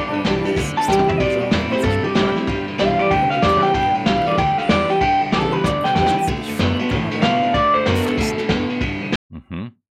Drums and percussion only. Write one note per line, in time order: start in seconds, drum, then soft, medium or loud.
0.13 ride medium
0.25 snare loud
0.25 ride medium
0.45 ride medium
0.56 kick loud
0.56 snare soft
0.56 ride medium
0.77 snare soft
0.77 ride medium
0.88 kick medium
0.88 snare medium
0.99 mid tom medium
1.09 floor tom loud
1.20 kick loud
1.20 ride medium
1.40 ride medium
1.51 snare loud
1.51 ride medium
1.72 snare soft
1.72 ride medium
1.84 kick loud
1.84 ride medium
2.04 ride medium
2.15 snare loud
2.15 ride medium
2.36 snare soft
2.36 ride medium
2.47 kick loud
2.47 ride medium
2.68 ride medium
2.79 snare loud
2.79 ride medium
2.99 ride medium
3.11 kick loud
3.11 ride medium
3.31 snare soft
3.31 ride medium
3.42 kick medium
3.42 snare loud
3.42 ride medium
3.63 snare soft
3.63 ride medium
3.74 kick loud
3.74 ride medium
3.94 ride medium
4.06 snare loud
4.06 ride medium
4.26 ride medium
4.37 kick loud
4.37 snare soft
4.37 ride medium
4.58 snare soft
4.58 ride medium
4.69 snare loud
4.69 ride medium
4.89 snare soft
4.89 ride medium
5.01 kick loud
5.01 ride medium
5.21 ride medium
5.32 snare loud
5.32 ride medium
5.52 ride medium
5.64 kick loud
5.64 snare medium
5.85 snare medium
5.95 kick medium
5.95 snare medium
6.06 snare loud
6.27 kick loud
6.27 ride medium
6.48 ride medium
6.59 snare loud
6.59 ride medium
6.79 ride medium
6.91 kick loud
6.91 ride medium
7.11 snare soft
7.11 ride medium
7.22 snare loud
7.22 ride loud
7.43 ride medium
7.54 kick loud
7.54 ride medium
7.74 ride medium
7.86 snare loud
7.86 ride medium
8.06 snare soft
8.06 ride medium
8.18 kick loud
8.18 snare soft
8.18 ride medium
8.38 snare soft
8.38 ride medium
8.49 kick medium
8.49 snare loud
8.49 ride medium
8.69 ride medium
8.81 kick loud
8.81 ride medium
9.01 ride medium
9.12 snare loud
9.12 ride medium